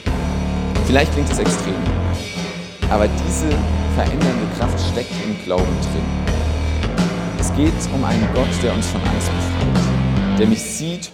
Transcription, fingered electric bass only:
X:1
M:4/4
L:1/16
Q:"Swing" 1/4=87
K:Dm
V:1 name="Fingered electric bass" clef=bass
D,,,4 _E,,,3 A,,,3 F,,,2 z4 | D,,,4 _E,,,3 A,,,3 F,,,2 z4 | D,,,4 _E,,,3 A,,,3 F,,,2 B,,, G,,,2 B,,, | F,,,4 F,,,3 C,,3 G,,,2 z4 |]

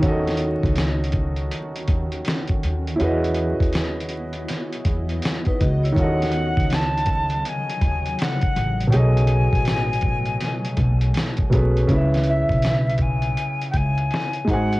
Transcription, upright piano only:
X:1
M:4/4
L:1/8
Q:"Swing 16ths" 1/4=81
K:C#m
V:1 name="Upright piano"
[D,CFAd]8 | [CEFGBd]8 | [D,C^EFAd]8 | [B,,F,CGAd]6- [B,,F,CGAd] [B,,F,CGAB] |
[C,CEBe]6- [C,CEBe] [G,DF^Bg] |]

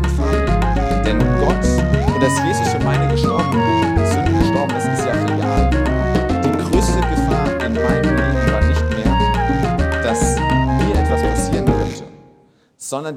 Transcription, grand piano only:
X:1
M:4/4
L:1/8
Q:1/4=206
K:Ab
V:1 name="Grand piano"
[F,F] [D,D]2 [F,F]2 [Dd]2 [E,E] | [_C,_C] [_G,_G]2 [C_c] [F,F] [A,A]2 [D,D]- | [D,D] [B,,B,]2 [D,D]2 [B,B]2 [D,D] | [B,,B,] [_F,_F]2 [B,B] [D,D] [F,F]2 [E,E]- |
[E,E] [C,C]2 [E,E]2 [Cc]2 [E,E] | [C,C] [_G,_G]2 [Cc] [E,E] [F,F]2 [F,F] | z [D,D] [F,F] [Dd]2 [B,B]2 [E,E] | [C,C]2 [E,E]2 [B,B]2 [Dd] [A,A]- |
[A,A] [D,D] [F,F] [Dd]2 [B,B]2 [E,E] | [C,C]2 [E,E]2 [B,B]2 [Dd] [G,G] | [A,EFGAB] z6 z |]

